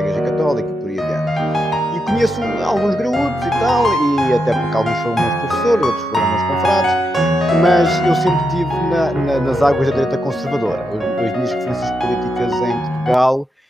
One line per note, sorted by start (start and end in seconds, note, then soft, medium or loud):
0.00 0.14 D#2 medium
0.00 0.12 A#4 medium
0.00 0.15 D5 medium
0.14 0.96 F#3 medium
0.14 0.96 A#3 medium
0.14 0.96 F#4 medium
0.14 0.56 A#4 soft
0.14 0.59 D#5 medium
0.98 1.37 D#2 medium
0.98 1.27 D#5 loud
1.27 1.37 F5 medium
1.36 2.06 G3 medium
1.36 2.06 A#3 medium
1.36 2.07 D#4 medium
1.36 1.56 G5 loud
1.55 1.74 G#5 loud
1.72 2.08 A#5 loud
2.08 2.43 G1 medium
2.08 2.43 G5 loud
2.42 3.12 G3 medium
2.42 3.12 A#3 medium
2.42 3.13 D#4 medium
2.42 2.79 F5 medium
2.77 3.14 D#5 loud
3.13 3.51 F1 medium
3.13 3.41 F5 loud
3.42 3.51 G5 medium
3.52 4.18 G#3 medium
3.52 4.18 C4 medium
3.52 4.18 F4 medium
3.52 3.70 G#5 loud
3.69 3.87 A#5 loud
3.85 4.19 C6 loud
4.18 4.54 G#1 medium
4.18 4.53 G#5 loud
4.52 5.17 G#3 medium
4.52 5.16 C4 medium
4.52 4.88 G5 loud
4.56 5.17 F4 medium
4.86 5.19 F5 loud
5.17 5.51 F2 medium
5.17 5.51 G#5 loud
5.50 6.14 G#3 medium
5.50 6.14 C#4 medium
5.50 5.85 D#6 loud
5.83 6.16 C#6 loud
6.15 6.50 F#2 medium
6.15 6.68 A#5 loud
6.52 7.14 F#3 medium
6.52 7.15 C#4 medium
6.52 7.15 F#4 medium
6.65 6.84 G#5 loud
6.84 7.17 F#5 loud
7.15 7.50 E2 medium
7.15 7.41 C#5 loud
7.41 7.51 D#5 loud
7.49 7.85 F#3 medium
7.49 7.85 A#3 medium
7.49 7.86 F#4 medium
7.49 7.69 E5 loud
7.65 7.87 F#5 loud
7.86 8.28 D#2 medium
7.86 8.25 F#3 medium
7.86 8.25 B3 medium
7.86 8.25 F#4 medium
7.86 8.07 F5 loud
8.04 8.27 F#5 loud
8.27 8.71 C#2 medium
8.27 8.71 A#5 loud
8.70 9.12 F#3 medium
8.70 9.12 G#3 medium
8.70 9.12 F#4 medium
8.70 9.35 G#5 medium
9.15 9.54 C#2 medium
9.15 9.51 F3 medium
9.15 9.51 G#3 medium
9.15 9.52 G#4 medium
9.33 9.54 B4 medium
9.52 9.92 F#1 medium
9.52 9.72 A#4 medium
9.72 9.92 C#5 medium
9.91 10.27 F#3 medium
9.91 10.27 A#3 medium
9.91 10.28 F#4 medium
9.91 10.30 D#5 medium
10.30 10.63 F#3 soft
10.30 10.63 A#3 soft
10.30 10.64 F#4 medium
10.30 10.48 C#5 medium
10.46 10.65 F5 medium
10.66 11.02 A#1 medium
10.66 11.01 D#5 medium
11.00 11.34 F#3 medium
11.00 11.34 C#4 medium
11.00 11.34 F#4 medium
11.00 11.19 C#5 medium
11.18 11.36 F5 medium
11.34 11.66 F#3 soft
11.34 11.67 C#4 medium
11.34 11.66 F#4 medium
11.34 11.52 D#5 medium
11.51 11.68 F5 medium
11.67 12.03 B1 medium
11.67 11.85 D#5 medium
11.82 12.02 F#5 medium
12.01 12.35 F#3 medium
12.01 12.35 B3 medium
12.01 12.35 F#4 medium
12.01 12.37 G#5 loud
12.36 12.68 F#3 medium
12.36 12.69 B3 soft
12.36 12.69 F#4 medium
12.36 12.54 F#5 medium
12.52 12.70 A#5 medium
12.70 13.06 D#2 medium
12.70 13.06 G#5 medium
13.06 13.14 F#3 medium
13.06 13.14 B3 medium
13.06 13.14 F#4 medium
13.06 13.14 F#5 medium